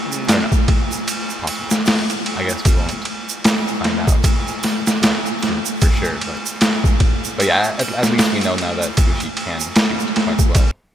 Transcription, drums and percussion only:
0.12 shaker medium
0.28 snare loud
0.28 ride medium
0.28 shaker medium
0.52 kick medium
0.52 shaker soft
0.68 kick medium
0.68 ride medium
0.92 shaker medium
1.08 ride medium
1.08 shaker medium
1.30 shaker soft
1.47 ride medium
1.47 triangle medium
1.71 snare soft
1.71 shaker medium
1.86 snare loud
1.86 open hi-hat medium
1.86 shaker medium
2.10 ride soft
2.10 shaker soft
2.26 ride medium
2.49 shaker medium
2.65 kick loud
2.65 ride medium
2.65 shaker medium
2.89 ride soft
2.89 shaker soft
3.05 ride medium
3.29 shaker medium
3.44 snare loud
3.44 ride medium
3.44 shaker medium
3.68 shaker soft
3.84 snare soft
3.84 ride medium
4.07 kick medium
4.07 shaker medium
4.24 kick loud
4.24 ride medium
4.24 shaker medium
4.47 shaker soft
4.63 snare soft
4.63 ride medium
4.63 triangle medium
4.87 snare medium
4.87 shaker medium
5.03 snare loud
5.03 ride medium
5.03 shaker medium
5.26 shaker soft
5.43 snare soft
5.43 ride medium
5.65 shaker medium
5.81 kick loud
5.81 ride medium
5.81 shaker medium
6.05 shaker soft
6.21 ride medium
6.46 shaker medium
6.61 snare loud
6.61 ride medium
6.61 shaker medium
6.84 kick medium
6.84 shaker soft
7.00 kick medium
7.00 ride medium
7.24 shaker medium
7.40 ride medium
7.40 shaker medium
7.64 shaker soft
7.79 ride medium
7.79 triangle medium
8.03 snare medium
8.03 shaker medium
8.18 snare loud
8.18 open hi-hat medium
8.18 shaker medium
8.41 ride soft
8.41 shaker soft
8.58 ride medium
8.82 shaker medium
8.97 kick loud
8.97 ride medium
8.97 shaker medium
9.20 ride soft
9.20 shaker soft
9.37 ride medium
9.60 shaker medium
9.76 snare loud
9.76 ride medium
9.76 shaker medium
10.00 shaker soft
10.16 snare soft
10.16 ride medium
10.39 kick loud
10.39 shaker medium
10.55 kick loud
10.55 ride medium
10.55 shaker medium

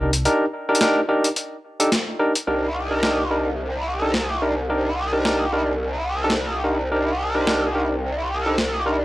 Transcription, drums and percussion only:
0.13 closed hi-hat medium
0.25 closed hi-hat medium
0.75 closed hi-hat medium
0.81 snare loud
0.81 closed hi-hat medium
1.24 closed hi-hat medium
1.36 closed hi-hat medium
1.80 closed hi-hat medium
1.92 snare loud
1.92 closed hi-hat medium
2.35 closed hi-hat medium
3.03 snare loud
4.14 snare loud
5.25 snare loud
6.30 snare loud
7.47 snare loud
8.58 snare loud

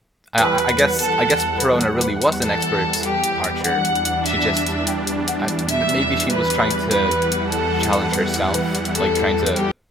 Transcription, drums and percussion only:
0.38 closed hi-hat medium
0.58 closed hi-hat soft
0.69 closed hi-hat soft
0.79 closed hi-hat medium
0.99 closed hi-hat soft
1.30 closed hi-hat medium
1.40 closed hi-hat soft
1.60 closed hi-hat medium
1.81 closed hi-hat medium
2.01 closed hi-hat medium
2.22 closed hi-hat soft
2.32 closed hi-hat soft
2.42 closed hi-hat medium
2.62 closed hi-hat soft
2.93 closed hi-hat medium
3.03 closed hi-hat soft
3.24 closed hi-hat medium
3.44 closed hi-hat medium
3.64 closed hi-hat medium
3.85 closed hi-hat soft
3.95 closed hi-hat soft
4.05 closed hi-hat medium
4.26 closed hi-hat soft
4.57 closed hi-hat medium
4.66 closed hi-hat soft
4.87 closed hi-hat medium
5.07 closed hi-hat medium
5.28 closed hi-hat medium
5.48 closed hi-hat soft
5.59 closed hi-hat soft
5.69 closed hi-hat medium
5.89 closed hi-hat soft
6.20 closed hi-hat medium
6.30 closed hi-hat soft
6.50 closed hi-hat medium
6.71 closed hi-hat medium
6.91 closed hi-hat medium
7.11 closed hi-hat soft
7.22 closed hi-hat soft
7.32 closed hi-hat medium
7.52 closed hi-hat soft
7.83 closed hi-hat medium
7.93 closed hi-hat soft
8.13 closed hi-hat medium
8.34 closed hi-hat medium
8.54 closed hi-hat medium
8.75 closed hi-hat soft
8.85 closed hi-hat soft
8.95 closed hi-hat medium
9.15 closed hi-hat soft
9.46 closed hi-hat medium
9.56 closed hi-hat soft

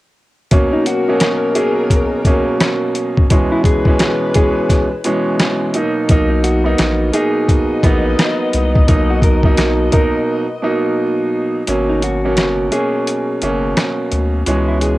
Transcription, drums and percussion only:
0.51 kick loud
0.51 closed hi-hat medium
0.86 closed hi-hat medium
1.20 cross-stick medium
1.20 snare medium
1.20 closed hi-hat loud
1.55 closed hi-hat medium
1.90 kick medium
1.90 closed hi-hat medium
2.25 kick medium
2.25 closed hi-hat medium
2.60 cross-stick medium
2.60 snare loud
2.60 closed hi-hat medium
2.95 closed hi-hat medium
3.17 kick loud
3.30 kick loud
3.30 closed hi-hat medium
3.64 kick medium
3.64 closed hi-hat medium
3.85 kick medium
3.99 cross-stick medium
3.99 snare medium
3.99 closed hi-hat loud
4.34 kick medium
4.34 closed hi-hat medium
4.69 kick medium
4.69 snare soft
4.69 closed hi-hat medium
5.04 closed hi-hat medium
5.40 cross-stick medium
5.40 snare loud
5.40 closed hi-hat medium
5.74 closed hi-hat medium
6.09 kick loud
6.09 closed hi-hat medium
6.44 closed hi-hat medium
6.78 cross-stick medium
6.78 snare medium
6.78 closed hi-hat medium
7.13 closed hi-hat medium
7.49 kick medium
7.49 closed hi-hat medium
7.83 kick loud
7.83 closed hi-hat medium
8.19 cross-stick medium
8.19 snare loud
8.19 closed hi-hat medium
8.53 closed hi-hat medium
8.75 kick loud
8.88 kick loud
8.88 closed hi-hat medium
9.22 kick medium
9.22 closed hi-hat medium
9.43 kick medium
9.57 cross-stick medium
9.57 snare medium
9.57 closed hi-hat loud
9.92 kick medium
9.92 closed hi-hat medium
11.67 closed hi-hat medium
12.02 closed hi-hat medium
12.37 cross-stick medium
12.37 snare loud
12.37 closed hi-hat loud
12.72 closed hi-hat medium
13.07 closed hi-hat medium
13.42 closed hi-hat medium
13.77 cross-stick medium
13.77 snare loud
13.77 closed hi-hat medium
14.11 closed hi-hat medium
14.46 closed hi-hat medium
14.81 closed hi-hat medium

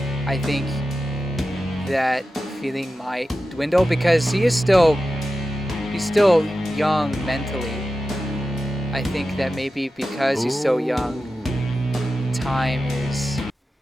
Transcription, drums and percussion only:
0.43 snare loud
0.43 ride medium
0.91 ride medium
1.39 kick loud
1.39 ride loud
1.87 ride medium
2.12 snare soft
2.35 snare loud
2.35 ride medium
2.83 ride medium
3.30 kick loud
3.30 ride medium
3.78 kick loud
3.78 ride medium
4.26 snare loud
4.26 ride loud
4.74 kick medium
4.74 ride medium
5.22 ride loud
5.70 kick loud
5.70 ride medium
5.94 snare soft
6.17 snare loud
6.17 ride loud
6.65 ride medium
7.13 kick medium
7.13 ride medium
7.61 ride medium
8.09 snare loud
8.09 ride loud
8.57 ride medium
9.05 kick loud
9.05 ride loud
9.53 ride medium
10.01 snare loud
10.01 ride medium
10.49 ride medium
10.97 kick loud
10.97 ride medium
11.46 kick loud
11.46 ride medium
11.94 snare loud
11.94 ride medium
12.42 kick loud
12.42 ride medium
12.90 ride loud
13.38 kick loud
13.38 ride medium

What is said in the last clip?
I think that feeling might dwindle because he is still, he's still young mentally. I think that maybe because he's so young, time is